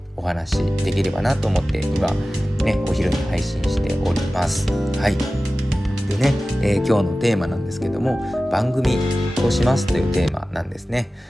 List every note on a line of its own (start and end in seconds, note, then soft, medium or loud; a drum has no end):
0.52 1.07 G1 medium
0.52 1.80 A3 medium
0.52 1.80 D4 medium
0.52 1.81 G4 medium
0.52 1.81 B4 medium
0.52 kick medium
0.52 ride medium
0.78 hi-hat pedal medium
0.78 ride soft
0.92 ride soft
1.04 ride medium
1.18 1.58 G1 medium
1.30 hi-hat pedal medium
1.30 ride soft
1.43 ride medium
1.56 2.00 D2 medium
1.56 kick medium
1.56 ride medium
1.69 kick medium
1.82 2.58 A3 soft
1.82 2.59 D4 soft
1.82 2.59 G4 soft
1.82 2.61 B4 soft
1.82 hi-hat pedal medium
1.82 ride medium
1.96 ride medium
2.08 2.20 G1 medium
2.08 ride medium
2.34 2.56 G1 medium
2.34 hi-hat pedal medium
2.34 ride soft
2.59 2.72 D2 medium
2.59 3.62 A3 medium
2.59 3.62 D4 medium
2.59 3.63 G4 medium
2.59 3.63 C5 medium
2.59 kick medium
2.59 ride medium
2.73 2.99 A1 medium
2.73 kick medium
2.86 hi-hat pedal medium
2.86 ride soft
2.99 3.21 C2 medium
2.99 snare soft
3.12 snare medium
3.12 ride medium
3.26 3.58 A1 medium
3.38 hi-hat pedal medium
3.38 ride soft
3.64 3.75 G1 medium
3.64 4.66 A3 medium
3.64 4.67 D4 medium
3.64 4.67 G4 soft
3.64 4.67 B4 medium
3.64 kick medium
3.64 ride medium
3.77 4.32 F1 medium
3.77 kick medium
3.89 hi-hat pedal medium
3.89 ride soft
4.04 snare soft
4.16 snare medium
4.16 ride medium
4.42 4.54 G1 medium
4.42 hi-hat pedal medium
4.42 ride soft
4.55 4.67 G1 medium
4.55 snare soft
4.55 ride soft
4.67 5.23 C2 medium
4.67 6.21 A3 medium
4.67 6.21 D4 medium
4.67 6.21 G4 medium
4.67 6.22 B4 medium
4.67 kick medium
4.67 ride medium
4.94 hi-hat pedal medium
4.94 ride soft
5.07 ride soft
5.19 snare medium
5.19 ride medium
5.33 5.74 C2 medium
5.45 hi-hat pedal medium
5.45 ride soft
5.59 ride soft
5.72 6.16 G2 medium
5.72 kick medium
5.72 ride medium
5.85 kick medium
5.97 hi-hat pedal medium
5.97 ride medium
6.11 snare soft
6.11 ride medium
6.23 6.36 C2 medium
6.23 6.77 A3 soft
6.23 6.77 D4 soft
6.23 6.77 G4 soft
6.23 6.76 A4 medium
6.23 snare medium
6.23 ride medium
6.38 snare soft
6.49 6.72 B1 medium
6.49 hi-hat pedal medium
6.49 ride soft
6.75 7.78 C#3 medium
6.75 7.78 F#3 soft
6.75 7.79 B3 medium
6.75 7.79 E4 medium
6.75 7.79 A4 medium
7.80 8.83 F#2 medium
7.80 8.83 A#3 soft
7.80 8.83 C#4 soft
7.80 8.83 E4 soft
7.80 8.84 G4 medium
8.07 8.31 G5 medium
8.33 8.82 D#5 medium
8.85 9.28 G1 medium
8.85 9.26 G3 medium
8.85 9.26 C4 medium
8.85 9.26 F4 medium
8.85 9.26 A4 medium
8.85 kick loud
8.85 crash medium
9.00 snare soft
9.11 hi-hat pedal medium
9.11 ride medium
9.36 9.49 G1 medium
9.36 9.78 G3 medium
9.36 9.78 C4 medium
9.36 9.78 F4 medium
9.36 9.79 B4 medium
9.36 snare loud
9.36 hi-hat pedal medium
9.36 ride medium
9.52 9.62 D2 medium
9.62 9.85 G2 medium
9.62 kick medium
9.62 snare soft
9.62 hi-hat pedal medium
9.62 ride medium
9.88 10.11 G1 medium
9.88 10.28 G3 medium
9.88 10.28 C4 medium
9.88 10.28 F4 medium
9.88 10.28 A4 medium
9.88 kick medium
9.88 hi-hat pedal medium
9.88 ride medium
10.14 10.28 D2 medium
10.14 hi-hat pedal medium
10.14 ride medium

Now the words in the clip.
お話できればなと思って今ねお昼に配信しております。はい。でね、えー、今日のテーマなんですけども番組引っ越しますというテーマなんですね。